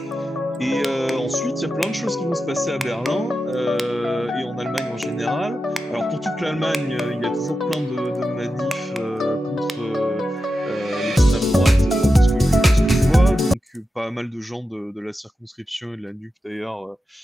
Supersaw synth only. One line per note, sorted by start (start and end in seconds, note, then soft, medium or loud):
0.00 3.02 C#3 medium
0.00 3.02 E3 medium
0.00 3.02 G#3 medium
0.00 1.07 E4 medium
1.09 3.04 F#4 medium
3.06 11.13 D3 medium
3.06 11.13 F#3 medium
3.06 5.00 A3 medium
3.06 11.13 F#4 medium
5.03 7.22 A3 medium
7.24 9.19 B3 medium
9.20 11.15 C#5 medium
11.17 13.54 C#3 medium
11.17 13.54 F#3 medium
11.17 13.54 A3 medium
11.17 13.54 F#4 medium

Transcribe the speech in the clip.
Et euh, ensuite, il y a plein de choses qui vont se passer à Berlin euh, et en Allemagne en général. Alors pour toute l'Allemagne, il y a toujours plein de, de manifs euh, contre euh, l'extrême droite euh, de ce que de ce que je vois. Donc pas mal de gens de, de la circonscription et de la NUP d'ailleurs